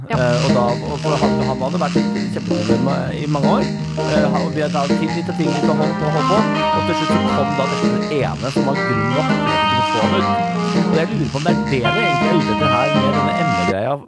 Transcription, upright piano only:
0.49 D#4 G4 A#4
1.04 D#4 G4 A#4
1.22 D#4 G4 A#4
1.95 D4 F4 A#4
2.50 D4 F4 C5
2.69 D4 F4 A#4
3.42 D#4 G4 A#4
3.97 D#4 G4 A#4
4.16 D#4 G4 C5
4.89 D4 F4 A#4
5.08 G#5
5.27 G5
5.44 D4 F4 A#4
5.54 F5
5.62 D4 F4 A#4 D5
5.80 C5
6.36 D#4 G4 A#4
7.09 D#4 G4 A#4
7.82 D4 F4 A#4
8.56 D4 F4 A#4
9.29 D#4 G4 A#4
10.02 D#4 G4 A#4
10.75 D4 F4 A#4
11.48 D4 F4 A#4
12.21 D#4 G4 A#4
12.95 D#4 G4 C5
13.67 D4 F4 A#4

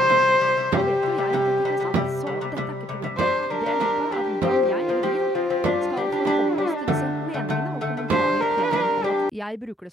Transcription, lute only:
0.10 C3 G3
0.41 C3 G3
0.57 C3 G3
0.72 C3 G3
1.02 C3 G3
1.18 C3 G3
1.33 C3 G3
1.65 C3 G3
1.80 C3 G3
1.95 C3 G3
2.27 C3 G3
2.41 C3 G3
2.57 C3 G3
2.89 C3 G3
3.03 C3 G3
3.19 G3 D4
3.50 G3 D4
3.66 G3 D4
3.81 G3 D4
4.12 G3 D4
4.42 F3 C4
4.89 F3 C4
5.03 F3 C4
5.35 F3 C4
5.50 F3 C4
5.65 G3 D4
5.97 G3 D4
6.12 G3 D4
6.27 G3 D4
6.58 G3 D4
6.88 D3 A3
7.34 D3 A3
7.50 D3 A3
7.81 D3 A3
7.97 D3 A3
8.12 G3 D4
8.42 G3 D4
8.58 G3 D4
8.73 G3 D4
9.04 G3 D4

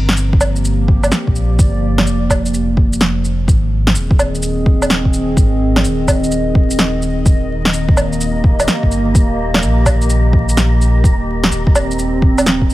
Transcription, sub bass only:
Already playing: G1
1.27 A#1
1.59 G1
2.06 F1
3.48 G#1
3.95 D#1
5.37 G#1
5.84 D#1
7.26 D#1
8.83 G1
9.15 D#1
9.63 A#1
11.04 D#1
11.51 D#1

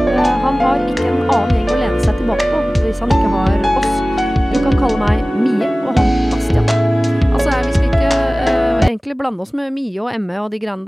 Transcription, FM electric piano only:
Already playing: B3 D4 F4 A4
3.08 A3 C#4
3.13 E4 A4
4.51 G#3 C#4
4.56 D4 F#4
5.94 B3 C#4
5.99 E4 G#4
8.79 A3 C#4
8.84 E4

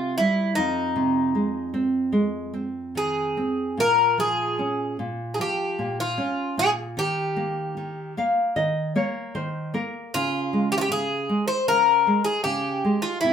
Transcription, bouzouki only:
Already playing: F4
0.18 E4
0.55 D#4
2.97 G#4
3.80 A#4
4.20 G#4
5.34 G#4
5.41 G4
6.00 F4
6.59 G#4
6.99 G4
10.14 F4
10.72 G4
10.78 F4 G4
10.92 G#4
11.48 C5
11.68 A#4
12.24 G#4
12.44 G4
13.02 F4
13.21 E4

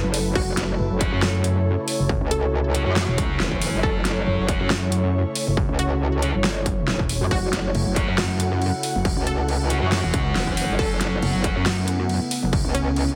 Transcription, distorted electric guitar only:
1.00 F#3 C#4 F#4
1.12 F#3 C#4 F#4
2.74 F#3 C#4 F#4
2.86 F#3 C#4 F#4
4.48 F#3 C#4 F#4
4.60 F#3 C#4 F#4
6.22 F#3 C#4 F#4
7.96 F#3 C#4 F#4
8.08 F#3 C#4 F#4
9.70 F#3 C#4 F#4
9.82 F#3 C#4 F#4
11.44 F#3 C#4 F#4
11.56 F#3 C#4 F#4

